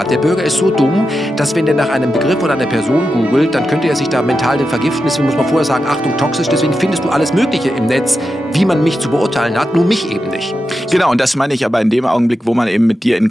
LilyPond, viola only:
\new Staff \with { instrumentName = "Viola" } { \time 3/4 \key a \mixolydian \tempo 4 = 83 a2. | e'2. | d'2. | cis'4 cis'4 cis'4 |
g'4 g'4. r8 | }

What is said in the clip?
hat. Der Bürger ist so dumm, dass wenn der nach einem Begriff oder einer Person googelt, dann könnte er sich da mental den vergiften. Deswegen muss man vorher sagen, Achtung, toxisch. Deswegen findest du alles Mögliche im Netz, wie man mich zu beurteilen hat, nur mich eben nicht. So. Genau, und das meine ich aber in dem Augenblick, wo man eben mit dir in